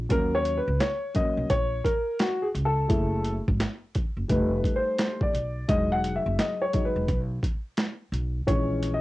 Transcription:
0.09 upright bass D#2, grand piano F#3 A#3 C#4 A#4, kick, closed hi-hat
0.35 grand piano C#5
0.45 closed hi-hat
0.57 grand piano B4
0.68 upright bass C#2
0.81 grand piano C#5, snare, closed hi-hat
1.14 grand piano F#3 A#3 C#4 D#5, kick, closed hi-hat
1.37 upright bass B1
1.50 upright bass A#1, grand piano C#5, kick, closed hi-hat
1.84 grand piano A#4, kick, closed hi-hat
2.19 grand piano F#4, snare, closed hi-hat
2.42 grand piano G#4
2.55 upright bass C#2, closed hi-hat
2.65 grand piano A4
2.88 upright bass F#1, grand piano A3 E4 G#4, kick, closed hi-hat
3.24 closed hi-hat
3.48 upright bass G#1, kick
3.60 snare, closed hi-hat
3.95 kick, closed hi-hat
4.17 upright bass F#1
4.28 upright bass F1, grand piano G3 A3 D#4 B4, kick, closed hi-hat
4.64 kick, closed hi-hat
4.76 grand piano C5
4.98 snare, closed hi-hat
5.21 grand piano D5, kick
5.33 upright bass B1, closed hi-hat
5.68 upright bass E1, grand piano F#3 G#3 D#4 D#5, kick, closed hi-hat
5.92 grand piano F#5
6.04 closed hi-hat
6.16 grand piano E5
6.26 upright bass F#1
6.39 grand piano D#5, snare, closed hi-hat
6.62 grand piano C#5
6.73 grand piano F#3 G#3 D#4, kick, closed hi-hat
6.85 grand piano B4
6.96 upright bass E1
7.08 upright bass B1, kick, closed hi-hat
7.43 kick, closed hi-hat
7.77 snare, closed hi-hat
8.12 upright bass B1, closed hi-hat
8.47 upright bass A#1, grand piano E3 G#3 C#4 C#5, kick, closed hi-hat
8.83 closed hi-hat
8.94 grand piano D#5

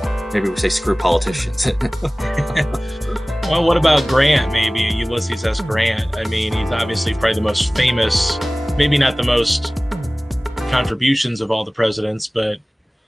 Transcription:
Already playing: grand piano D5
0.02 log drum bass A1, grand piano A3 G4 B4, kick, shaker
0.06 grand piano C5
0.18 shaker
0.31 shaker
0.45 log drum bass G1, shaker
0.58 kick, shaker
0.72 shaker
0.85 log drum bass A1, shaker
1.00 cross-stick, shaker
1.12 kick, shaker
1.27 cross-stick, mid tom, shaker
1.39 log drum bass A1, shaker
1.53 shaker
1.66 log drum bass G1, kick, shaker
1.81 cross-stick, shaker
1.93 log drum bass G1, cross-stick, open hi-hat, shaker
2.08 shaker
2.18 log drum bass A1, grand piano A3 G4 B4, shaker
2.23 grand piano D5
2.34 shaker
2.47 shaker
2.61 log drum bass A1, shaker
2.74 shaker
2.88 shaker
3.01 log drum bass G1, shaker
3.16 cross-stick, shaker
3.28 log drum bass A1, grand piano C5 E5, shaker
3.43 grand piano E5 G5, cross-stick, snare, mid tom, shaker
3.55 shaker
3.69 log drum bass A1, grand piano A5, shaker
3.82 log drum bass C2, grand piano C3 C4 E4 A#4, shaker
3.97 cross-stick, snare, shaker
4.09 log drum bass C2, cross-stick, snare, open hi-hat, shaker
4.24 shaker
4.35 log drum bass F2, grand piano E4 F4 G4, kick, shaker
4.39 grand piano A4
4.50 shaker
4.63 shaker
4.78 log drum bass E2, shaker
4.90 kick, shaker
5.05 shaker
5.17 log drum bass F2, shaker
5.32 cross-stick, shaker
5.44 kick, shaker
5.59 cross-stick, mid tom, shaker
5.71 log drum bass F2, shaker
5.86 shaker
5.98 log drum bass E2, kick, shaker
6.13 cross-stick, shaker
6.25 log drum bass E2, cross-stick, open hi-hat, shaker
6.40 shaker
6.51 log drum bass F2, grand piano F3 E4 G4, kick, shaker
6.55 grand piano A4
6.67 shaker
6.79 shaker
6.94 log drum bass F2, shaker
7.06 kick, shaker
7.21 shaker
7.33 log drum bass E2, shaker
7.48 cross-stick, shaker
7.60 log drum bass D2, kick, shaker
7.75 cross-stick, snare, mid tom, shaker
7.87 grand piano A4 C5, shaker
8.02 log drum bass D2, grand piano G4 B4, shaker
8.15 log drum bass E2, grand piano F4 A4, kick, shaker
8.29 grand piano D4 F4, cross-stick, shaker
8.40 log drum bass D2, grand piano D3 B3 E4, cross-stick, snare, open hi-hat, shaker
8.44 grand piano E5
8.49 grand piano F4
8.56 shaker
8.68 log drum bass D2, kick, shaker
8.83 shaker
8.96 shaker
9.10 log drum bass B1, shaker
9.23 kick, shaker
9.37 shaker
9.50 log drum bass D2, shaker
9.65 cross-stick, shaker
9.76 kick, shaker
9.91 cross-stick, mid tom, shaker
10.03 log drum bass D2, shaker
10.18 shaker
10.31 log drum bass B1, kick, shaker
10.45 cross-stick, shaker
10.56 log drum bass B1, grand piano D3 B3 F4, cross-stick, open hi-hat, shaker
10.60 grand piano G4
10.73 shaker
10.85 log drum bass D2, kick, shaker

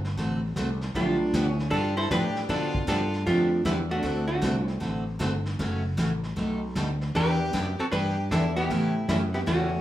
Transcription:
Already playing: fretless electric bass G1
0.04 snare
0.17 fretless electric bass A1, steel-string acoustic guitar D3 A3 C4 F#4 A4, brush sweep, kick, snare
0.56 fretless electric bass C2, steel-string acoustic guitar D3 A3 C4 F#4 A4, kick, snare, hi-hat pedal
0.81 snare
0.94 fretless electric bass B1, steel-string acoustic guitar D3 F3 B3 D4 G4, hollow-body jazz guitar A3 F4, fiddle D4, brush sweep, kick, snare
1.33 fretless electric bass D2, steel-string acoustic guitar D3 F3 B3 D4 G4, kick, snare, hi-hat pedal
1.47 fiddle C#4
1.51 hollow-body jazz guitar E4
1.59 snare
1.70 fretless electric bass G2, steel-string acoustic guitar D3 F3 B3 D4 G4, hollow-body jazz guitar D4 A4, fiddle F4, brush sweep, kick, snare
1.97 hollow-body jazz guitar E4 C5, fiddle A4
2.11 fretless electric bass A2, steel-string acoustic guitar D3 F3 B3 D4 G4, hollow-body jazz guitar D4 B4, fiddle G4, kick, snare, hi-hat pedal
2.36 snare
2.49 fretless electric bass B2, steel-string acoustic guitar D3 F3 B3 D4 G4, hollow-body jazz guitar D4 A4, fiddle F4, brush sweep, kick, snare
2.75 kick
2.87 fretless electric bass G2, steel-string acoustic guitar D3 F3 B3 D4 G4, hollow-body jazz guitar D4 A4, fiddle F4, kick, snare, hi-hat pedal
3.13 snare
3.26 fretless electric bass F2, steel-string acoustic guitar D3 F3 B3 D4 G4, hollow-body jazz guitar A3 F4, fiddle D4, brush sweep, kick, snare
3.65 fretless electric bass E2, steel-string acoustic guitar D3 F3 B3 D4 G4, hollow-body jazz guitar G3 E4, fiddle B3, kick, snare, hi-hat pedal
3.91 hollow-body jazz guitar A3 F#4, fiddle D4
4.02 fretless electric bass D2, steel-string acoustic guitar D3 A3 C4 F#4 A4, brush sweep, kick, snare
4.28 hollow-body jazz guitar A3 F#4, fiddle D4
4.42 fretless electric bass C2, steel-string acoustic guitar D3 A3 C4 F#4 A4, kick, snare, hi-hat pedal
4.66 hollow-body jazz guitar E4, snare
4.80 fretless electric bass A1, steel-string acoustic guitar D3 A3 C4 F#4 A4, brush sweep, kick, snare
5.19 fretless electric bass G1, steel-string acoustic guitar D3 A3 C4 F#4 A4, kick, snare, hi-hat pedal
5.46 snare
5.59 fretless electric bass F#1, steel-string acoustic guitar C#3 E3 A3 C#4 F#4, brush sweep, kick, snare
5.97 fretless electric bass A1, steel-string acoustic guitar C#3 E3 A3 C#4 F#4, kick, snare, hi-hat pedal
6.24 snare
6.36 fretless electric bass B1, steel-string acoustic guitar B2 G3 A3 D#4 A4, brush sweep, kick, snare
6.75 fretless electric bass D2, steel-string acoustic guitar B2 G3 A3 D#4 A4, kick, snare, hi-hat pedal
7.01 snare
7.15 fretless electric bass E2, steel-string acoustic guitar E3 B3 D4 G4, hollow-body jazz guitar D4 B4, fiddle G4, brush sweep, kick, snare
7.53 fretless electric bass F#2, steel-string acoustic guitar E3 B3 D4 G4, kick, snare, hi-hat pedal
7.79 hollow-body jazz guitar C4 A4, fiddle F#4, muted fretless electric bass stroke
7.92 fretless electric bass G2, steel-string acoustic guitar E3 B3 D4 G4, hollow-body jazz guitar D4 B4, fiddle G4, brush sweep, kick, snare
8.31 fretless electric bass E2, steel-string acoustic guitar E3 B3 D4 G4, hollow-body jazz guitar D4 A4, fiddle E4, kick, snare, hi-hat pedal
8.56 hollow-body jazz guitar B3 G4, fiddle E4, snare
8.69 fretless electric bass A2, steel-string acoustic guitar C#3 E3 A3 C#4 G4, brush sweep, kick, snare
9.08 fretless electric bass F#2, steel-string acoustic guitar C#3 E3 A3 C#4 G4, hollow-body jazz guitar G3 E4, fiddle C#4, kick, snare, hi-hat pedal
9.34 hollow-body jazz guitar B3 G4, fiddle E4, snare
9.46 fretless electric bass E2, steel-string acoustic guitar C#3 E3 A3 C#4 G4, hollow-body jazz guitar A3 F#4, fiddle C#4, brush sweep, kick, snare

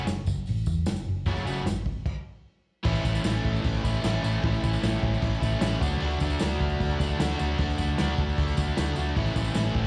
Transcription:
0.07 fingered electric bass F#1, snare, open hi-hat, tambourine
0.26 fingered electric bass F#1, kick, tambourine
0.37 tambourine
0.46 fingered electric bass A1, open hi-hat, tambourine
0.57 tambourine
0.66 fingered electric bass E2, kick, tambourine
0.86 fingered electric bass F#1, snare, open hi-hat, tambourine
0.96 tambourine
1.08 fingered electric bass F#1
1.26 fingered electric bass F#1, overdriven electric guitar F#2 C#3 F#3 A3 C#4 F#4, kick, open hi-hat, tambourine
1.37 tambourine
1.45 fingered electric bass F#1, overdriven electric guitar F#2 C#3 F#3 A3 C#4 F#4, tambourine
1.58 tambourine
1.66 fingered electric bass G#1, snare, open hi-hat, tambourine
1.76 tambourine
1.86 kick
2.06 kick, crash
2.83 fingered electric bass A1, overdriven electric guitar A2 E3 A3 C#4 E4, kick, crash
2.95 tambourine
3.04 fingered electric bass A1, overdriven electric guitar A3 C#4 E4, kick, tambourine, crash
3.15 tambourine
3.24 fingered electric bass A1, overdriven electric guitar A2 E3 A3 C#4 E4, snare, tambourine, crash
3.45 fingered electric bass A1, kick, crash
3.56 tambourine
3.64 fingered electric bass A1, kick, tambourine, crash
3.74 tambourine
3.84 fingered electric bass A1, overdriven electric guitar A3 C#4 E4, kick, tambourine, crash
3.94 tambourine
4.03 fingered electric bass A1, overdriven electric guitar E3 A3 C#4 E4, snare, tambourine, crash
4.23 fingered electric bass A1, overdriven electric guitar A3 C#4 E4, tambourine, crash
4.43 fingered electric bass A1, overdriven electric guitar A2 E3 A3 C#4 E4, kick, crash
4.54 tambourine
4.63 fingered electric bass A1, overdriven electric guitar A3 C#4 E4, kick, tambourine, crash
4.73 tambourine
4.82 fingered electric bass A1, overdriven electric guitar A2 E3 A3 C#4 E4, snare, tambourine, crash
5.03 fingered electric bass A1, kick, crash
5.12 snare, tambourine
5.22 fingered electric bass A1, kick, tambourine, crash
5.34 tambourine
5.40 fingered electric bass A1, overdriven electric guitar A3 C#4 E4, kick, tambourine, crash
5.54 tambourine
5.60 fingered electric bass A1, overdriven electric guitar E3 A3 C#4 E4, snare, tambourine, crash
5.80 fingered electric bass D2, overdriven electric guitar D3 A3 D4 F#4, kick, tambourine, crash
5.92 snare
6.00 fingered electric bass D2, overdriven electric guitar D3 A3 D4 F#4, crash
6.11 tambourine
6.20 fingered electric bass D2, overdriven electric guitar A3 D4 F#4, kick, tambourine, crash
6.30 tambourine
6.39 fingered electric bass D2, overdriven electric guitar D3 A3 D4 F#4, snare, tambourine, crash
6.60 fingered electric bass D2, kick, crash
6.69 tambourine
6.80 fingered electric bass D2, kick, tambourine, crash
6.91 tambourine
6.99 fingered electric bass D2, overdriven electric guitar A3 D4 F#4, kick, tambourine, crash
7.11 tambourine
7.18 fingered electric bass D2, overdriven electric guitar D3 A3 D4 F#4, snare, tambourine, crash
7.38 fingered electric bass D2, overdriven electric guitar A3 D4 F#4, tambourine, crash
7.50 snare
7.58 fingered electric bass D2, overdriven electric guitar D3 A3 D4 F#4, kick, tambourine, crash
7.70 tambourine
7.78 fingered electric bass D2, overdriven electric guitar A3 D4 F#4, kick, tambourine, crash
7.98 fingered electric bass D2, overdriven electric guitar D3 A3 D4 F#4, snare, tambourine, crash
8.18 fingered electric bass D2, kick, crash
8.29 tambourine
8.38 fingered electric bass D2, kick, tambourine, crash
8.48 tambourine
8.57 fingered electric bass D2, overdriven electric guitar A3 D4 F#4, kick, tambourine, crash
8.69 tambourine
8.77 fingered electric bass D2, overdriven electric guitar D3 A3 D4 F#4, snare, tambourine, crash
8.87 tambourine
8.96 fingered electric bass D2, overdriven electric guitar A3 D4 F#4, tambourine, crash
9.07 snare
9.15 fingered electric bass A1, overdriven electric guitar A2 E3 A3 C#4 E4, kick, crash
9.26 tambourine
9.36 fingered electric bass A1, overdriven electric guitar A3 C#4 E4, kick, tambourine, crash
9.44 tambourine
9.55 fingered electric bass A1, overdriven electric guitar A2 E3 A3 C#4 E4, snare, tambourine, crash
9.74 fingered electric bass A1, kick, crash

